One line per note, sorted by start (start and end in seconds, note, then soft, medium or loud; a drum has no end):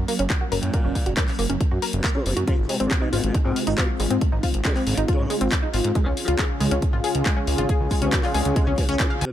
0.00 2.44 F#3 medium
0.00 2.44 A#3 medium
0.00 2.44 C#4 medium
0.08 0.12 A#3 medium
0.08 open hi-hat loud
0.19 0.27 F#1 medium
0.19 0.25 C#4 medium
0.19 closed hi-hat medium
0.30 kick loud
0.30 clap loud
0.30 closed hi-hat medium
0.41 0.47 F#4 medium
0.52 0.59 F#1 loud
0.52 0.56 A#4 medium
0.52 open hi-hat loud
0.63 0.70 F#2 medium
0.63 closed hi-hat medium
0.73 0.77 A#3 medium
0.73 kick loud
0.73 closed hi-hat medium
0.84 0.92 F#1 medium
0.84 0.90 C#4 medium
0.95 kick medium
0.95 open hi-hat loud
1.06 1.14 F#1 medium
1.06 1.12 F#4 medium
1.06 closed hi-hat medium
1.17 1.21 A#4 medium
1.17 kick loud
1.17 clap loud
1.17 closed hi-hat medium
1.28 clap soft
1.28 open hi-hat medium
1.39 1.46 F#1 medium
1.39 1.43 A#3 medium
1.39 open hi-hat loud
1.50 1.57 F#1 medium
1.50 1.55 C#4 medium
1.50 closed hi-hat medium
1.61 kick loud
1.61 closed hi-hat medium
1.71 1.79 F#2 medium
1.71 1.77 F#4 medium
1.82 1.86 A#4 medium
1.82 open hi-hat loud
1.93 2.01 F#1 medium
1.93 closed hi-hat medium
2.04 2.08 A#3 medium
2.04 kick loud
2.04 clap loud
2.04 closed hi-hat medium
2.15 2.21 C#4 medium
2.26 2.33 F#1 loud
2.26 open hi-hat loud
2.37 2.44 F#2 medium
2.37 2.42 F#4 medium
2.37 closed hi-hat medium
2.47 5.92 G#3 medium
2.47 5.92 C4 medium
2.47 2.51 F4 medium
2.47 9.25 F4 medium
2.47 kick loud
2.47 closed hi-hat medium
2.58 2.66 G#1 medium
2.69 2.73 G#3 medium
2.69 open hi-hat loud
2.80 2.88 G#1 medium
2.80 2.86 C4 medium
2.80 closed hi-hat medium
2.91 kick loud
2.91 clap loud
2.91 closed hi-hat medium
3.02 3.08 D#4 medium
3.13 3.20 G#1 loud
3.13 3.17 F4 medium
3.13 open hi-hat loud
3.24 3.31 G#1 medium
3.24 closed hi-hat medium
3.34 3.38 G#3 medium
3.34 kick loud
3.34 closed hi-hat medium
3.45 3.53 G#2 medium
3.45 3.51 C4 medium
3.56 open hi-hat loud
3.67 3.74 G#1 medium
3.67 3.73 D#4 medium
3.67 closed hi-hat medium
3.78 3.82 F4 medium
3.78 kick loud
3.78 clap loud
3.78 closed hi-hat medium
4.00 4.07 G#1 loud
4.00 4.04 G#3 medium
4.00 open hi-hat loud
4.10 4.18 G#2 medium
4.10 4.16 C4 medium
4.10 closed hi-hat medium
4.21 kick loud
4.21 closed hi-hat medium
4.32 4.40 G#1 medium
4.32 4.38 D#4 medium
4.43 4.47 F4 medium
4.43 kick medium
4.43 open hi-hat loud
4.54 4.61 G#1 medium
4.54 closed hi-hat medium
4.65 4.69 G#3 medium
4.65 kick loud
4.65 clap loud
4.65 closed hi-hat medium
4.76 4.82 C4 medium
4.76 clap soft
4.76 open hi-hat medium
4.87 4.94 G#1 medium
4.87 open hi-hat loud
4.97 5.05 G#1 medium
4.97 5.03 D#4 medium
4.97 closed hi-hat medium
5.08 5.12 F4 medium
5.08 kick loud
5.08 closed hi-hat medium
5.19 5.27 G#2 medium
5.30 5.34 G#3 medium
5.30 open hi-hat loud
5.41 5.48 G#1 medium
5.41 5.47 C4 medium
5.41 closed hi-hat medium
5.52 kick loud
5.52 clap loud
5.52 closed hi-hat medium
5.63 5.69 D#4 medium
5.74 5.81 G#1 loud
5.74 5.77 F4 medium
5.74 open hi-hat loud
5.84 5.92 G#2 medium
5.84 closed hi-hat medium
5.95 9.25 C#3 medium
5.95 5.99 G#3 medium
5.95 9.25 C#4 medium
5.95 9.25 G#4 medium
5.95 kick loud
5.95 closed hi-hat medium
6.06 6.14 C#2 medium
6.06 6.12 C#4 medium
6.17 open hi-hat loud
6.28 6.35 C#2 medium
6.28 6.34 F4 medium
6.28 closed hi-hat medium
6.39 6.43 G#4 medium
6.39 kick loud
6.39 clap loud
6.39 closed hi-hat medium
6.60 6.68 C#2 medium
6.60 6.64 G#3 medium
6.60 open hi-hat loud
6.71 6.79 C#2 medium
6.71 6.77 C#4 medium
6.71 closed hi-hat medium
6.82 kick loud
6.82 closed hi-hat medium
6.93 7.01 G#1 medium
6.93 6.99 F4 medium
7.04 7.08 G#4 medium
7.04 open hi-hat loud
7.15 7.22 C#2 medium
7.15 closed hi-hat medium
7.26 7.30 G#3 medium
7.26 kick loud
7.26 clap loud
7.26 closed hi-hat medium
7.37 7.42 C#4 medium
7.47 7.55 C#2 loud
7.47 open hi-hat loud
7.58 7.66 G#1 medium
7.58 7.64 F4 medium
7.58 closed hi-hat medium
7.69 7.73 G#4 medium
7.69 kick loud
7.69 closed hi-hat medium
7.80 7.88 C#2 medium
7.91 7.95 G#3 medium
7.91 kick medium
7.91 open hi-hat loud
8.02 8.09 C#2 medium
8.02 8.08 C#4 medium
8.02 closed hi-hat medium
8.13 kick loud
8.13 clap loud
8.13 closed hi-hat medium
8.24 8.29 F4 medium
8.24 clap soft
8.24 open hi-hat medium
8.34 8.42 C#2 medium
8.34 8.38 G#4 medium
8.34 open hi-hat loud
8.45 8.53 C#2 medium
8.45 closed hi-hat medium
8.56 8.60 G#3 medium
8.56 kick loud
8.56 closed hi-hat medium
8.67 8.74 C#2 medium
8.67 8.73 C#4 medium
8.78 kick medium
8.78 open hi-hat loud
8.89 8.96 C#2 medium
8.89 8.95 C#4 loud
8.89 closed hi-hat medium
9.00 9.02 G#4 medium
9.00 kick loud
9.00 clap loud
9.00 closed hi-hat medium
9.10 9.13 F5 medium
9.21 9.25 C#2 loud
9.21 9.25 G#5 medium
9.21 open hi-hat loud